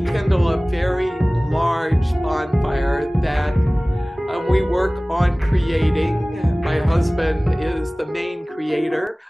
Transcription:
0.07 808-style bass C#3, upright piano G#4, clap
0.18 808-style bass A#1
0.27 808-style bass A#1, kick
0.38 808-style bass A#1, upright piano F4, kick
0.48 upright piano G#4, violin section F#5
0.68 violin section G#5
0.79 808-style bass A#2
0.89 upright piano F#4, violin section A#5
1.09 upright piano A#4
1.20 808-style bass A#2, kick
1.41 808-style bass D#3
1.50 808-style bass A#2, upright piano G#4
1.71 violin section G#5
1.92 808-style bass D#2, upright piano F#4, kick
2.12 upright piano F4, violin section F#5
2.33 upright piano F#4, violin section F5
2.53 808-style bass F#1, upright piano G#4, violin section G#5, kick, closed hi-hat
2.74 808-style bass G#1, upright piano F4, closed hi-hat
2.85 closed hi-hat
3.15 808-style bass F#1, upright piano F#4, kick, closed hi-hat
3.35 808-style bass F#2, upright piano A#4, clap, closed hi-hat
3.46 808-style bass F#1
3.56 808-style bass A#1, kick
3.67 808-style bass F#1, upright piano F#4, kick, closed hi-hat
3.77 upright piano A#4, violin section F#5, closed hi-hat
3.88 808-style bass A#2
3.97 violin section G#5
4.18 upright piano G#4, violin section B5, closed hi-hat
4.38 upright piano B4
4.49 808-style bass B1, kick
4.59 closed hi-hat
4.79 upright piano G#4, closed hi-hat
5.00 closed hi-hat
5.20 808-style bass G#1, kick
5.31 closed hi-hat
5.41 violin section A#5, clap, closed hi-hat
5.52 808-style bass G#1, kick, closed hi-hat
5.61 upright piano A#4, violin section B5
5.72 808-style bass G#2
5.82 808-style bass A#1, upright piano G#4, violin section G#5, kick, closed hi-hat
6.03 808-style bass A#2, upright piano D#4, closed hi-hat
6.14 closed hi-hat
6.44 808-style bass A#1, upright piano F4, kick, closed hi-hat
6.64 808-style bass C#3, upright piano G#4, clap, closed hi-hat
6.75 808-style bass A#1
6.85 808-style bass A#1, kick
6.96 808-style bass A#1, upright piano F4, kick, closed hi-hat
7.05 upright piano G#4, violin section F#5, closed hi-hat
7.26 violin section G#5
7.37 808-style bass A#2
7.46 upright piano F#4, kick, snare
7.67 upright piano A#4
8.08 upright piano G#4
8.49 upright piano F#4
8.70 upright piano F4
8.90 upright piano F#4

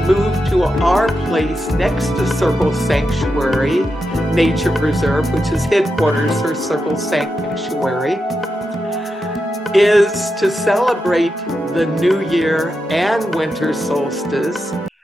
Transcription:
Already playing: fingered electric bass F#1, grand piano A3 C#4 E4 F#4 G#4, analog synth pad A3 F#5 G#5 E6
0.03 low conga, shaker
0.16 fingered electric bass F#1, low conga
0.34 muted conga, high conga, low conga, shaker
0.48 kick, shaker
0.65 fingered electric bass C#2, cross-stick, shaker
0.74 grand piano A3 C#4 E4, kick, low conga
0.79 grand piano F#4 G#4
0.95 muted conga, shaker
1.08 fingered electric bass F#1, cross-stick, shaker
1.26 high conga, low conga, shaker
1.39 kick, muted conga
1.57 shaker
1.67 fingered electric bass B1, grand piano A3 C#4 D4, analog synth pad B4 B5 D6, kick, low conga, shaker
1.71 grand piano F#4 B4
1.88 shaker
2.00 muted conga, high conga
2.18 fingered electric bass B1, low conga, shaker
2.31 cross-stick, shaker
2.48 muted conga, low conga, shaker
2.61 fingered electric bass B1, low conga
2.79 high conga, shaker
2.92 kick, shaker
3.09 fingered electric bass F#1, muted conga, low conga, shaker
3.21 grand piano A3 C#4 D4 F#4 B4, kick
3.41 shaker
3.53 fingered electric bass B1, cross-stick, muted conga, low conga, shaker
3.71 high conga, shaker
3.84 analog synth pad C4 G5, kick
4.01 low conga, shaker
4.11 fingered electric bass A1, grand piano A3 C4 E4, muted conga, shaker
4.16 grand piano G4 B4
4.33 shaker
4.45 high conga, low conga
4.62 fingered electric bass A1, muted conga, shaker
4.76 cross-stick, shaker
4.93 low conga, shaker
5.06 fingered electric bass A1, low conga
5.24 muted conga, high conga, shaker
5.37 low conga, shaker
5.55 fingered electric bass E1, cross-stick, shaker
5.67 muted conga
5.85 low conga, shaker
5.98 fingered electric bass A2, cross-stick, shaker
6.15 high conga, shaker
6.27 grand piano A3 C4 E4 G4 C5, muted conga, low conga
6.47 shaker
6.57 grand piano A3 C#4 E4, analog synth pad A3 G#4 E5 F#5, muted conga, shaker
6.61 grand piano F#4 G#4
6.78 shaker
6.90 high conga, low conga
7.08 shaker
7.21 cross-stick, muted conga, shaker
7.38 low conga, shaker
7.52 low conga
7.68 muted conga, high conga, shaker
7.82 low conga, shaker
8.00 shaker
8.30 muted conga, low conga, shaker
8.43 cross-stick, shaker
8.61 high conga, shaker
8.74 muted conga, low conga
8.92 shaker
9.04 analog synth pad G#5, shaker
9.22 low conga, shaker
9.35 muted conga, high conga
9.54 shaker
9.66 cross-stick, low conga, shaker
9.83 muted conga, low conga, shaker
9.96 low conga
10.14 high conga, low conga, shaker
10.28 shaker
10.44 cross-stick, muted conga, shaker
10.58 low conga
10.76 shaker
10.88 cross-stick, muted conga, shaker
11.06 high conga, low conga, shaker
11.37 shaker
11.46 analog synth pad D3 B4 C#5, grand piano A3 C#4 D4, muted conga, low conga, shaker
11.51 grand piano F#4 B4
11.68 shaker
11.79 high conga
11.97 muted conga, low conga, shaker
12.11 cross-stick, shaker
12.28 low conga, shaker
12.41 low conga
12.59 muted conga, high conga, shaker
12.73 shaker
12.90 low conga, shaker
13.03 muted conga
13.21 shaker
13.33 cross-stick, low conga, shaker
13.51 high conga, shaker
13.61 analog synth pad G3 C4 A4, grand piano A3 C4 E4, muted conga
13.65 grand piano G4 B4
13.81 low conga, shaker
13.95 shaker
14.13 muted conga, shaker
14.25 high conga, low conga
14.43 shaker
14.56 cross-stick, shaker
14.72 muted conga, low conga, shaker

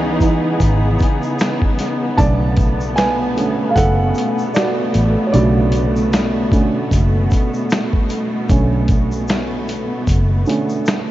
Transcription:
Already playing: fingered electric bass C#2, string section C#3 E3 B3 D#4 G#4, upright piano E3 B3 D#4
0.20 upright piano E3 B3 D#4, kick, closed hi-hat, shaker
0.60 fingered electric bass G#1, kick, closed hi-hat, shaker
0.99 kick, closed hi-hat, shaker
1.23 shaker
1.39 finger snap, snare, closed hi-hat, shaker
1.62 kick
1.79 snare, closed hi-hat, shaker
2.17 fingered electric bass B1, string section B2 A3, upright piano C#3 D3 A3 D5 A5, kick, closed hi-hat, shaker
2.57 kick, closed hi-hat, shaker
2.81 shaker
2.96 upright piano B4 G#5, finger snap, snare, closed hi-hat, shaker
3.36 upright piano D3 A3 C#4, closed hi-hat, shaker
3.69 upright piano F5
3.76 fingered electric bass F#1, upright piano A4 F#5, kick, closed hi-hat, shaker
4.15 closed hi-hat, shaker
4.38 shaker
4.54 upright piano F#4 D5, finger snap, snare, closed hi-hat, shaker
4.94 fingered electric bass A1, closed hi-hat, shaker
5.27 upright piano C#5
5.32 fingered electric bass B1, upright piano C#3 D3 A3 F#4 D5, closed hi-hat, shaker
5.72 closed hi-hat, shaker
5.96 shaker
6.13 finger snap, snare, closed hi-hat, shaker
6.52 upright piano D3 A3 C#4, kick, closed hi-hat, shaker
6.91 fingered electric bass F#1, kick, closed hi-hat, shaker
7.31 kick, closed hi-hat, shaker
7.54 shaker
7.70 finger snap, snare, closed hi-hat, shaker
7.93 kick
8.10 closed hi-hat, shaker
8.49 fingered electric bass B1, upright piano D3 A3 C#4, kick, closed hi-hat, shaker
8.88 kick, closed hi-hat, shaker
9.12 shaker
9.28 finger snap, snare, closed hi-hat, shaker
9.68 closed hi-hat, shaker
10.07 fingered electric bass F#1, kick, closed hi-hat, shaker
10.46 upright piano D3 A3 C#4, closed hi-hat, shaker
10.69 shaker
10.86 finger snap, snare, closed hi-hat, shaker

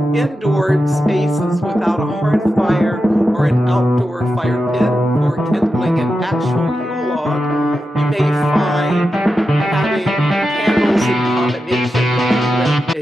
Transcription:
Already playing: distorted electric guitar D3
0.00 closed hi-hat
0.12 closed hi-hat
0.23 closed hi-hat
0.46 distorted electric guitar D3, closed hi-hat
0.58 closed hi-hat
0.69 distorted electric guitar D3, closed hi-hat
0.93 distorted electric guitar D3, closed hi-hat
1.06 snare
1.17 closed hi-hat
1.40 distorted electric guitar F3, closed hi-hat
1.63 distorted electric guitar G3, closed hi-hat
1.75 snare
1.87 snare, closed hi-hat
1.98 distorted electric guitar D3
2.10 distorted electric guitar G3, closed hi-hat
2.22 distorted electric guitar D3
2.33 distorted electric guitar A3, snare, closed hi-hat
2.45 snare, closed hi-hat
2.57 distorted electric guitar G3, snare, closed hi-hat
2.68 distorted electric guitar D3, snare, closed hi-hat
2.80 distorted electric guitar A3, snare, closed hi-hat
2.92 distorted electric guitar A3
3.03 snare, closed hi-hat
3.09 snare, closed hi-hat
3.15 snare, closed hi-hat
3.21 snare, closed hi-hat
3.27 snare, closed hi-hat
3.39 distorted electric guitar D3
3.51 distorted electric guitar B2, closed hi-hat
3.74 closed hi-hat
3.86 closed hi-hat
3.97 closed hi-hat
4.21 distorted electric guitar B2, closed hi-hat
4.33 closed hi-hat
4.44 distorted electric guitar B2, closed hi-hat
4.68 distorted electric guitar B2, closed hi-hat
4.80 snare
4.92 closed hi-hat
5.15 distorted electric guitar D3, closed hi-hat
5.38 distorted electric guitar E3, closed hi-hat
5.51 snare
5.62 snare, closed hi-hat
5.74 distorted electric guitar B2
5.85 distorted electric guitar E3, closed hi-hat
5.98 distorted electric guitar B2
6.09 distorted electric guitar F#3, closed hi-hat
6.21 closed hi-hat
6.32 distorted electric guitar E3, closed hi-hat
6.44 distorted electric guitar B2
6.56 distorted electric guitar E3, closed hi-hat
6.68 distorted electric guitar B3
6.80 closed hi-hat
7.02 closed hi-hat
7.26 distorted electric guitar D3, closed hi-hat
7.50 closed hi-hat
7.61 closed hi-hat
7.73 closed hi-hat
7.96 distorted electric guitar D3, closed hi-hat
8.09 closed hi-hat
8.20 distorted electric guitar D3, closed hi-hat
8.43 distorted electric guitar D3, closed hi-hat
8.55 snare
8.67 closed hi-hat
8.90 distorted electric guitar F3, closed hi-hat
9.13 distorted electric guitar G3, closed hi-hat
9.26 snare
9.37 snare, closed hi-hat
9.49 distorted electric guitar D3
9.60 distorted electric guitar G3, closed hi-hat
9.72 distorted electric guitar D3
9.83 distorted electric guitar A3, closed hi-hat
9.95 closed hi-hat
10.07 distorted electric guitar G3, closed hi-hat
10.19 distorted electric guitar D3
10.31 distorted electric guitar G3, closed hi-hat
10.43 distorted electric guitar D4
10.54 closed hi-hat
10.67 snare
10.77 snare, closed hi-hat
10.83 snare, closed hi-hat
10.89 snare, closed hi-hat
10.95 snare, closed hi-hat
11.01 distorted electric guitar B2, closed hi-hat
11.25 closed hi-hat
11.37 closed hi-hat
11.49 closed hi-hat
11.72 distorted electric guitar B2, closed hi-hat
11.84 closed hi-hat
11.95 distorted electric guitar B2, closed hi-hat
12.18 distorted electric guitar B2, closed hi-hat
12.30 snare
12.41 closed hi-hat
12.65 distorted electric guitar D3, closed hi-hat
12.89 distorted electric guitar E3, closed hi-hat

